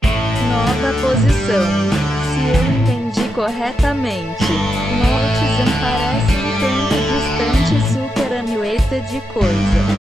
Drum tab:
HH |x-x-x-x-x-x-x-x-|x-x-x-x-x-x-x-x-|x-x-x-x-x-x-x-x-|x-x-x-x-x-x-----|
SD |----o--o----o---|----o--o----o---|----o--o----o---|----o--o-------o|
BD |o-------o-------|o-------o-------|o-------o-------|o-------o---o-o-|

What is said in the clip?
nova posição. Se eu entendi corretamente, Notizan parece um tanto distante e superannuated de coisa.